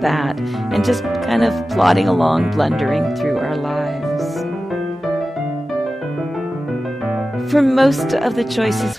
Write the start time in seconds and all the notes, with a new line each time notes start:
Already playing: A4
0.04 D3
0.37 B2
0.54 A2
0.71 G2 B4
0.88 C5
1.04 F2 D5
1.22 C5
1.38 E2 D5
1.71 G#2 E5
1.87 A2
2.04 B2
2.37 G#2
2.71 A2 C5
2.87 D5
3.04 B2 E5
3.20 D5
3.36 C3 C5
3.70 D5
3.86 E5
4.02 D3 D5
4.19 E3
4.36 F3 B4
4.53 G3
4.70 F3 C5
5.03 E3 D5
5.21 E5
5.36 D3 F5
5.69 C3 D5
5.86 C5
6.01 D3 B4
6.18 E3
6.34 F3 A4
6.52 D3
6.68 B2 B4
6.85 C5
7.01 A2 D5
7.17 C5
7.33 B2 B4
7.66 C3
7.81 D3
7.98 E3 G4
8.31 C3
8.48 B2
8.64 A2 A4
8.80 B4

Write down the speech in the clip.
that, and just kind of plodding along, blundering through our lives. For most of the choices